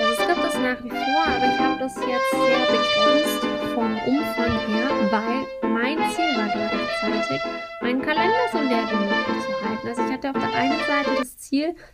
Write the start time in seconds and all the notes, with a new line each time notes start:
Already playing: D5
0.17 C2 G3 C4 D4 G4 D5
0.30 D5
0.36 G3 C4 D4 G4
0.54 G1 G2 D3 G3 B3 D4 G4
0.90 G3 B3 D4 G4
0.94 F5
1.04 G5
1.25 B1 G3 B3 D4 G4
1.30 G5
1.39 G3 B3 G5
1.44 D4 G4
1.58 C2 C3 G3 C4 D#4 G4
1.96 G3 C4 D#4 G4
2.01 B4
2.09 C5
2.31 D#2 G3 C4 D#4 G4
2.37 C5
2.49 G3 C4 D#4 G4
2.56 D5
2.68 E2 E3 G#3 B3 D4 G#4
3.05 G#3 B3 D4 G#4
3.23 G#3 B3 D4 G#4
3.41 E2 G#3 B3 D4 G#4
3.60 G#3 B3 D4 G#4
3.79 A2 E3 A3 C4 E4 A4
3.96 F5
4.14 E5
4.18 A3 C4 E4 A4
4.37 A3 C4 E4 A4
4.49 D5
4.54 A3 C4 E4 A4
4.68 D5
4.72 A3 C4 E4 A4
4.88 A2 E3 A3 C4 E4 A4 C5
5.26 A3 C4 E4 A4
5.62 A3 C4 E4 A4
5.81 A3 C4 E4 A4
5.96 E3 G#3 B3 E4 G#4
6.17 F5
6.34 G#3 B3 E4 G#4 E5
6.47 F5
6.54 G#3 B3 E4 G#4 E5
6.71 G#3 B3 E4 G#4
6.76 D5
6.92 E5
7.07 E3 G#3 B3 E4 G#4
7.12 E5
7.43 G#3 B3 E4 G#4
7.81 G#3 B3 E4 G#4
7.98 G#3 B3 E4 G#4
8.15 A1 A2 E3 A3 C4 E4 A4
8.36 F5
8.52 A3 C4 E4 A4 E5
8.71 A3 C4 E4 A4
8.90 A3 C4 E4 A4 D5
9.09 A3 C4 E4 A4 D5
9.27 E2 A2 E3 A3 C4 E4 A4 C5
9.63 A3 C4 E4 A4
9.97 A3 C4 E4 A4
10.34 A1 A2 E3 A3 C4 E4 A4
10.39 A4
10.55 F5
10.69 A3 C4 E4 A4 E5
10.81 D5
11.05 A3 C4 E4 A4 C5
11.17 D5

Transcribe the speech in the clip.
Also es gibt es nach wie vor, aber ich habe das jetzt sehr begrenzt vom Umfang her, weil mein Ziel war gleichzeitig, meinen Kalender so leer wie möglich zu halten. Also ich hatte auf der einen Seite das Ziel,